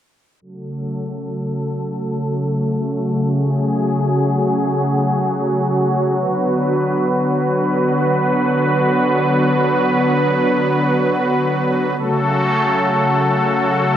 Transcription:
analog synth pad
0.42 C#3 F#3 A3 F#4 A4
3.31 G#4
6.20 D3 B3 B4
11.98 C#3 F#3 A3 F#4 A4

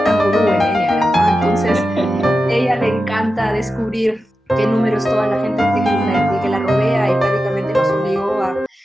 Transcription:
grand piano
0.06 G2 D#5
0.20 D5
0.33 A#3 D#4 A#4 D#5
0.47 F5
0.60 G5
0.75 F5
0.89 A#3 D#4 A#4 G5
1.02 A#5
1.14 F2 G#5
1.28 G5
1.41 F3 D4 G#4 F5
1.68 G2 D5
1.97 F3 B3 G4
2.23 C3 C4 G4 D5
2.81 G2 C5
3.38 C2
4.50 C3 C5
4.65 G4
4.78 F4
4.93 G4
5.05 C4 D#5
5.20 G4
5.33 C4
5.46 D#4
5.58 G2 F5
5.73 B3
5.86 G#3 G5
6.01 B3
6.14 D3 F5
6.28 D4
6.42 B3
6.55 G4
6.68 C3 D#5
6.82 G4
6.95 F4
7.08 G4 C5
7.21 C4 D5
7.36 G4
7.50 C4
7.63 D#4
7.75 D#3 C5
7.89 G4
8.02 F4
8.16 G4
8.28 C4
8.42 G4
8.56 C4

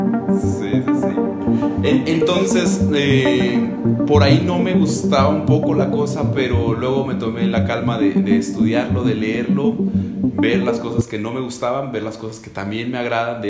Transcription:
synth arpeggio sound
0.14 A#3
0.28 G3
0.43 G2
0.73 C3
0.88 D4
1.03 G3
1.17 A#3
1.47 A#2
1.62 D4
1.77 G2
1.92 C3
2.21 A#3
2.36 G3
2.51 A#3
2.66 G3
2.81 G2
3.10 C3
3.25 D4
3.40 G3
3.55 A#3
3.85 A#2
4.00 D4
4.15 G2
4.29 C3
4.59 A#3
4.74 G3
4.89 A#3
5.04 G3
5.18 G2
5.48 C3
5.63 D4
5.78 G3
5.93 A#3
6.23 A#2
6.38 D4
6.52 G2
6.67 C3
6.97 A#3
7.12 G3
7.27 A#3
7.41 G3
7.56 G2
7.86 C3
8.01 D4
8.16 G3
8.31 A#3
8.60 A#2
8.75 D4
8.90 G2
9.05 C3
9.34 A#3
9.49 G3
9.64 A#3
9.79 G3
9.94 G2
10.23 C3
10.38 D4
10.53 G3
10.68 A#3
10.98 A#2

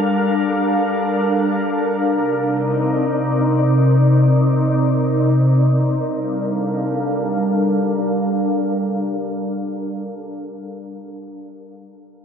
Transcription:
ambient pad
Already playing: G3 D4 A4 A#4 F5
2.08 C3 C4 D#4 D5
6.02 G3 D4 A4 A#4 F5

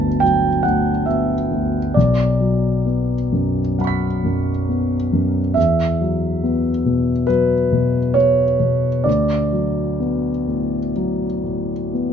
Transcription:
grand piano
Already playing: G1 D2 F#3 B3 A5 B5
0.20 F#3 G5
0.63 D2 F#5
1.06 B3 E5
1.51 D2
1.94 B1 D5
2.40 F#3
2.86 B3
3.32 F#2
3.79 F#3 F#5 B5
3.85 C#6 B6
4.24 F#2
4.69 B3
5.13 F#2
5.54 E2 E5
6.01 F#3
6.43 B3
6.86 B2
7.27 F#3 B4
7.72 B2
8.14 B3 C#5
8.60 B2
9.04 D2 D5
9.52 F#3
10.00 B3
10.47 A2
10.96 F#3
11.44 A2
11.93 B3

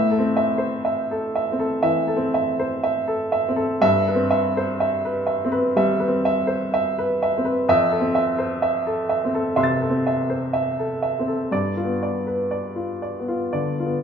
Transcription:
upright piano
Already playing: A2 E5
0.11 A4
0.19 C4
0.37 E5
0.58 C5
0.85 E5
1.11 A4
1.35 E5
1.52 C4
1.59 A4
1.83 E3 E5
2.08 A4
2.17 C4
2.34 E5
2.60 C5
2.83 E5
3.08 A4
3.32 E5
3.49 C4
3.56 A4
3.82 G2 E5
4.08 B4
4.15 C4
4.31 E5
4.57 C5
4.80 E5
5.05 B4
5.27 E5
5.45 C4
5.52 B4
5.76 G3 E5
6.00 B4
6.08 C4
6.25 E5
6.47 C5
6.74 E5
6.98 B4
7.23 E5
7.38 C4
7.45 B4
7.68 F2 E5
7.92 A4
8.01 C4
8.15 E5
8.39 C5
8.62 E5
8.87 A4
9.09 E5
9.25 C4
9.34 A4
9.56 C3 E5 C6 E6
9.63 A6
9.82 A4
9.89 C4
10.07 E5
10.30 C5
10.53 E5
10.79 A4
11.02 E5
11.19 C4
11.28 A4
11.52 G2 D5
11.77 F4
11.84 B3
12.03 D5
12.27 B4
12.51 D5
12.76 F4
13.02 D5
13.19 B3
13.28 F4
13.53 D3 D5
13.80 F4
13.86 B3

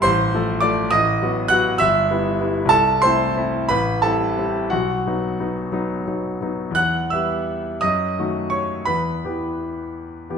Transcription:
grand piano
0.02 A1 C5 C6
0.34 F3 A3 A4
0.60 F3 A3 A4 D5 D6
0.91 A1 D#5 D#6
1.22 F#3 B3 F#4
1.48 F#3 B3 F#4 F#5 F#6
1.78 G1 E5 E6
2.11 G3 B3 E4
2.40 G3 B3 E4
2.65 C2 A5
2.70 A4
3.02 A3 C4 E4 C5 C6
3.37 A3 C4 E4
3.69 A1 B4 B5
4.02 G3 C4 E4 A4 A5
4.38 G3 C4 E4
4.70 B1 F#4 F#5
5.07 F#3 B3 D#4
5.40 F#3 B3 D#4
5.72 F#3 B3 D#4
6.07 F#3 B3 D#4
6.41 F#3 B3 D#4
6.71 E2
6.75 F#5 F#6
7.10 G3 B3 G4 E5 E6
7.81 F#2 D#5 D#6
8.19 D#3 A3 F#4
8.50 C#5 C#6
8.85 E2 B4 B5
9.25 E3 B3 G4
10.30 E3 B3 G4

